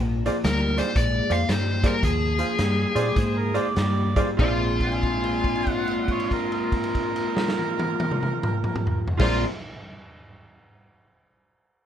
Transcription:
Already playing: fingered electric bass A#1, clean electric guitar A#2 F3
0.26 clean electric guitar A#2 F3, upright piano F4 G#4 C5 D5, closed hi-hat
0.44 fingered electric bass D2, clean electric guitar A#2 G3, lead electric guitar A#4, snare, closed hi-hat
0.77 clean electric guitar A#2 G3, upright piano F4 G#4 C5 D5, lead electric guitar C5, snare, closed hi-hat
0.95 fingered electric bass A#1, clean electric guitar A#2 G#3, lead electric guitar D5, kick, closed hi-hat
1.30 fingered electric bass F2, clean electric guitar A#2 G#3, upright piano F4 G#4 C5 D5, lead electric guitar F5, closed hi-hat
1.49 fingered electric bass G2, clean electric guitar A#2 G3, lead electric guitar C5, snare, closed hi-hat
1.83 clean electric guitar A#2 G3, upright piano F4 G#4 C5 D5, lead electric guitar A#4, kick, closed hi-hat
2.03 fingered electric bass D#2, clean electric guitar A#2 F3, lead electric guitar G#4, kick, closed hi-hat
2.38 clean electric guitar A#2 F3, upright piano F4 G#4 C5 F5, closed hi-hat
2.58 fingered electric bass G2, clean electric guitar A#2 G3, snare, closed hi-hat
2.95 fingered electric bass A#2, clean electric guitar A#2 G3, upright piano F4 G#4 C5 D5, harmonica D5, closed hi-hat
3.16 fingered electric bass G#2, clean electric guitar A#2 G#3, harmonica C5, kick, closed hi-hat
3.38 harmonica A#4
3.54 clean electric guitar A#2 G#3, upright piano F4 G#4 C5 D5, harmonica D5, closed hi-hat
3.76 fingered electric bass G2, clean electric guitar A#2 G3, harmonica D5, snare, closed hi-hat
4.16 clean electric guitar A#2 G3, upright piano F4 G#4 C5 D5, kick, closed hi-hat
4.37 fingered electric bass A#1, clean electric guitar A#2 G#3 C4, upright piano F4 G#4 C5, lead electric guitar F4, kick, crash
4.41 clean electric guitar D4, upright piano D5
4.80 harmonica G#5, kick, crash
4.92 crash
5.03 kick, crash
5.24 crash
5.44 kick, crash
5.55 crash
5.67 harmonica F#5, kick, crash
5.88 crash
6.08 harmonica C#5, kick, crash
6.20 crash
6.31 harmonica A#4, kick, crash
6.52 harmonica A#4, crash
6.72 kick, crash
6.84 crash
6.95 kick, crash
7.16 crash
7.37 snare
7.48 snare
7.59 high tom
7.79 high tom
8.00 high tom
8.11 mid tom
8.23 mid tom
8.43 mid tom
8.64 mid tom
8.76 mid tom
8.87 floor tom
9.08 floor tom
9.17 fingered electric bass A#1, clean electric guitar A#2 G#3, upright piano F4 G#4 C5, lead electric guitar F4, harmonica A#4, kick, snare, crash
9.21 clean electric guitar C4 D4, upright piano D5

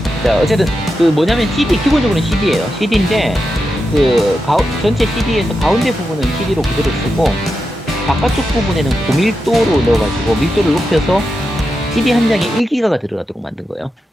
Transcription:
0.04 fingered electric bass A1, distorted electric guitar A2 E3 A3, kick, open hi-hat
0.26 fingered electric bass G1, distorted electric guitar G2 D3 G3, kick
0.46 fingered electric bass A1, distorted electric guitar A2 E3, open hi-hat
0.67 fingered electric bass G2, distorted electric guitar G3 D4 G4, kick
0.87 snare, open hi-hat
1.28 fingered electric bass G1, distorted electric guitar G2 D3 G3, kick, open hi-hat
1.38 snare
1.69 fingered electric bass A1, distorted electric guitar A2 E3 A3, kick, crash
1.90 fingered electric bass G1, distorted electric guitar G2 D3 G3, kick
2.11 fingered electric bass A1, distorted electric guitar A2 E3, open hi-hat
2.32 fingered electric bass G2, distorted electric guitar G3 D4 G4, kick
2.53 snare, open hi-hat
2.94 fingered electric bass E2, distorted electric guitar E3 B3 E4, kick, open hi-hat
3.05 snare
3.15 fingered electric bass A1, distorted electric guitar A2 E3
3.35 fingered electric bass A1, distorted electric guitar A2 E3 A3, kick, open hi-hat
3.56 fingered electric bass G1, distorted electric guitar G2 D3 G3, kick
3.76 fingered electric bass A1, distorted electric guitar A2 E3, open hi-hat
3.95 fingered electric bass G2, distorted electric guitar G3 D4 G4, kick
4.18 snare, open hi-hat
4.58 fingered electric bass E2, distorted electric guitar E3 B3 E4, kick, open hi-hat
4.70 snare
4.79 fingered electric bass A1, distorted electric guitar A2 E3
5.00 fingered electric bass A1, distorted electric guitar A2 E3 A3, kick, open hi-hat
5.20 fingered electric bass G1, distorted electric guitar G2 D3 G3, kick
5.41 fingered electric bass A1, distorted electric guitar A2 E3, open hi-hat
5.61 fingered electric bass G2, distorted electric guitar G3 D4 G4, kick
5.81 snare, open hi-hat
6.22 fingered electric bass E2, distorted electric guitar E3 B3 E4, kick, open hi-hat
6.44 fingered electric bass A1, distorted electric guitar A2 E3
6.64 fingered electric bass A1, distorted electric guitar A2 E3 A3, kick, open hi-hat
6.85 fingered electric bass G1, distorted electric guitar G2 D3 G3, kick
7.05 fingered electric bass A1, distorted electric guitar A2 E3, open hi-hat
7.25 fingered electric bass G2, distorted electric guitar G3 D4 G4, kick
7.46 snare, open hi-hat
7.88 fingered electric bass G1, distorted electric guitar G2 D3 G3, snare
8.08 mid tom
8.19 floor tom
8.28 fingered electric bass A1, distorted electric guitar A2 E3 A3, kick, crash
8.50 fingered electric bass G1, distorted electric guitar G2 D3 G3, kick
8.70 fingered electric bass A1, distorted electric guitar A2 E3, open hi-hat
8.91 fingered electric bass G2, distorted electric guitar G3 D4 G4, kick
9.12 snare, open hi-hat
9.44 snare
9.53 fingered electric bass G1, distorted electric guitar G2 D3 G3, snare
9.64 high tom
9.74 mid tom
9.85 floor tom
9.94 fingered electric bass G1, distorted electric guitar G2 D3 G3, kick, crash
10.15 fingered electric bass G1
10.26 snare
10.35 fingered electric bass G1, open hi-hat
10.55 distorted electric guitar G2 D3 G3
10.76 fingered electric bass D2, overdriven electric guitar G2 D3 G3, snare, open hi-hat
10.97 fingered electric bass G1, kick
11.17 fingered electric bass G1, distorted electric guitar G2 D3 G3, open hi-hat
11.39 fingered electric bass C#2
11.58 fingered electric bass D2, distorted electric guitar D3 A3 D4, kick, open hi-hat
11.79 fingered electric bass D2
11.90 snare
12.00 fingered electric bass D2, open hi-hat
12.21 distorted electric guitar D3 A3 D4
12.41 fingered electric bass A2, overdriven electric guitar D3 A3 D4, snare, open hi-hat

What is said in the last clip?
자 어쨌든 그 뭐냐면 CD 기본적으로는 CD예요. CD인데 그 가, 전체 CD에서 가운데 부분은 CD로 그대로 쓰고 바깥쪽 부분에는 고밀도로 넣어가지고 밀도를 높여서 CD 한 장에 1기가가 들어가도록 만든 거예요.